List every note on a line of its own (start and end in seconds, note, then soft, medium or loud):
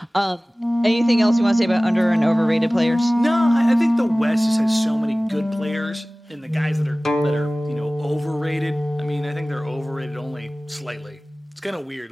0.56 1.61 A#3 medium
1.65 2.65 A3 medium
2.69 4.05 A#3 medium
4.09 5.26 A3 medium
5.29 6.05 G3 soft
6.44 6.80 D#3 soft
6.80 7.05 D3 soft
7.05 10.43 D3 soft
7.11 11.31 D3 soft